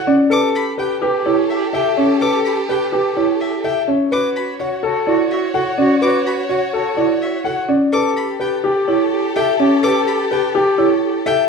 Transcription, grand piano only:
0.00 0.14 F#5 medium
0.07 0.38 D5 medium
0.30 0.61 A4 medium
0.78 1.09 B4 medium
1.02 1.33 G4 medium
1.26 1.57 C#5 medium
1.73 2.04 E5 medium
1.97 2.28 C#5 medium
2.21 2.52 A4 medium
2.69 3.00 B4 medium
2.92 3.24 G4 medium
3.17 3.48 C#5 medium
3.64 3.95 E5 medium
3.88 4.19 C#5 medium
4.12 4.43 B4 medium
4.60 4.91 C#5 medium
4.83 5.14 A4 medium
5.07 5.38 D5 medium
5.54 5.85 F#5 medium
5.78 6.09 D5 medium
6.02 6.33 B4 medium
6.49 6.81 C#5 medium
6.73 7.04 A4 medium
6.97 7.28 D5 medium
7.45 7.76 F#5 medium
7.69 8.00 D5 medium
7.93 8.24 A4 medium
8.40 8.71 B4 medium
8.64 8.95 G4 medium
8.88 9.19 C#5 medium
9.36 9.67 E5 medium
9.60 9.90 C#5 medium
9.83 10.14 A4 medium
10.31 10.62 B4 medium
10.55 10.86 G4 medium
10.78 11.09 C#5 medium
11.26 11.48 E5 medium

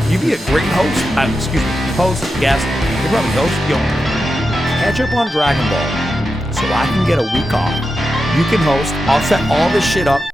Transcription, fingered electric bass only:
0.00 0.15 D1 medium
0.48 0.63 D1 loud
0.65 0.93 G1 loud
0.96 1.09 F1 loud
1.10 1.25 D1 medium
1.26 1.55 D1 medium
1.57 1.86 C2 medium
1.88 2.17 D1 medium
2.33 2.49 D1 medium
2.51 2.80 C2 medium
2.82 2.95 D1 medium
2.95 3.11 C2 loud
3.12 3.26 F1 loud
3.27 3.42 D1 loud
3.44 3.73 G1 loud
3.74 4.04 D1 medium
4.06 4.21 D1 medium
4.21 4.36 F1 loud
4.37 4.51 D1 medium
4.51 4.81 E1 loud
4.83 5.13 D1 medium
5.46 5.61 D1 loud
5.62 5.91 G1 medium
5.93 6.08 F1 loud
6.08 6.23 D1 medium
6.24 6.53 D1 medium
6.55 6.85 C2 loud
6.87 7.16 D1 medium
7.34 7.48 D1 medium
7.49 7.64 D1 medium
7.65 7.94 D1 medium
7.96 8.25 D1 loud
8.27 8.56 A1 loud
8.58 9.01 G1 medium
9.05 9.19 D1 loud
9.21 9.35 F1 loud
9.36 9.50 D1 medium
9.52 9.81 E1 medium
9.83 10.12 D1 medium

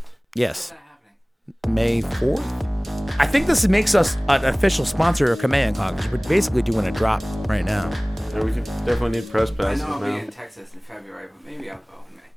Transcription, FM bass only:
1.64 1.99 G#1 loud
2.01 2.35 F#1 loud
2.36 2.59 B1 loud
2.61 2.83 G#1 medium
2.85 3.20 G#1 loud
3.22 3.31 G#1 loud
3.33 3.69 G#1 medium
3.71 3.93 G#1 loud
3.95 4.28 G#1 loud
4.30 4.41 G#1 loud
4.43 4.65 G#1 loud
4.68 4.90 G#1 loud
4.92 5.14 G#1 loud
5.51 5.86 G#1 loud
5.89 6.22 F#1 loud
6.24 6.46 B1 loud
6.48 6.70 G#1 loud
6.72 7.07 G#1 loud
7.09 7.19 G#1 medium
7.20 7.56 G#1 medium
7.58 7.80 G#1 loud
7.82 8.15 G#1 loud
8.17 8.28 G#1 loud
8.30 8.64 G#1 loud
8.65 8.88 G#1 loud
8.90 9.01 A#1 loud
9.38 9.52 G#1 loud
9.62 9.85 G#1 loud

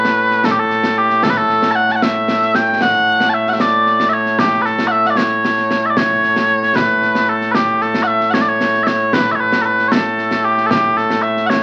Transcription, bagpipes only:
0.00 11.62 A2 medium
0.00 11.62 A3 medium
0.00 0.45 B4 medium
0.45 0.51 A4 medium
0.51 0.59 G4 medium
0.59 0.98 A4 loud
0.98 1.23 G4 medium
1.23 1.30 A4 loud
1.30 1.37 B4 medium
1.37 1.71 A4 loud
1.71 1.75 A5 medium
1.75 1.92 F#5 medium
1.92 1.96 A5 medium
1.96 2.02 F#5 medium
2.02 2.55 E5 medium
2.55 2.82 G5 loud
2.82 3.29 F#5 loud
3.29 3.34 A5 medium
3.34 3.49 E5 medium
3.49 3.53 F#5 medium
3.53 3.61 E5 medium
3.61 4.09 D5 medium
4.09 4.13 E5 medium
4.13 4.39 C#5 medium
4.39 4.62 G4 loud
4.62 4.87 A4 medium
4.62 4.65 B4 medium
4.87 5.07 E5 medium
4.87 4.91 F#5 medium
5.07 5.17 D5 medium
5.07 5.10 F#5 medium
5.17 5.86 C#5 medium
5.86 5.90 E5 medium
5.90 5.97 D5 medium
5.97 6.76 C#5 medium
6.76 7.29 B4 medium
7.29 7.51 A4 medium
7.51 7.82 G4 medium
7.51 7.55 B4 medium
7.82 8.03 A4 medium
8.03 8.30 E5 medium
8.03 8.07 F#5 medium
8.30 8.41 C#5 medium
8.30 8.34 F#5 medium
8.41 8.49 D5 medium
8.49 8.83 C#5 medium
8.83 9.14 C#5 medium
8.83 8.87 E5 medium
9.14 9.32 B4 loud
9.32 9.40 C#5 medium
9.32 9.35 E5 medium
9.40 9.62 B4 medium
9.62 9.65 A4 medium
9.62 9.88 B4 medium
9.88 10.44 A4 medium
9.88 9.92 C#5 medium
10.44 10.66 G4 medium
10.66 10.97 G4 medium
10.66 10.70 A4 medium
10.97 11.22 A4 medium
11.22 11.46 E5 medium
11.46 11.62 C#5 medium
11.46 11.50 F#5 medium

